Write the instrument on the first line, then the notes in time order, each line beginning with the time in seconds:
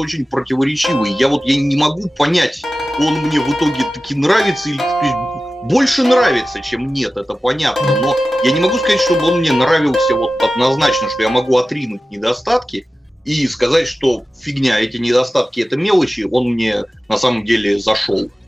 pipa
Already playing: G4
0.84 C3 C5
2.64 A#4
2.72 A#4
2.79 A#4
2.88 A#4
2.94 A#4
3.02 A#4
3.08 A#4
3.15 A#4
3.24 A#4
3.31 A#4
3.39 A#4
3.45 A#4
3.51 A#4
3.59 A#4
3.66 A#4
3.74 A#4
3.80 A#4
4.31 A#4
4.40 G4
4.78 F3 F4
6.04 G3 F4
6.29 G4
7.76 C5
7.83 C5
7.88 C5
7.95 C5
8.03 C5
8.11 C5
8.17 C5
8.25 C5
8.32 C5
8.38 C5
8.47 C5
8.54 C5
8.62 C5
8.69 C5
8.77 C5
8.83 C5
8.92 C5
8.99 C5
9.07 C5
9.14 C5
9.19 C5
9.28 C5
9.50 A#4
9.94 C5
10.40 A#4
10.82 C5
11.27 G4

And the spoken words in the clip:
очень противоречивый. Я вот я не могу понять, он мне в итоге таки нравится, или то есть, больше нравится, чем нет, это понятно, но я не могу сказать, чтобы он мне нравился вот однозначно, что я могу отринуть недостатки и сказать, что фигня, эти недостатки это мелочи, он мне на самом деле зашел.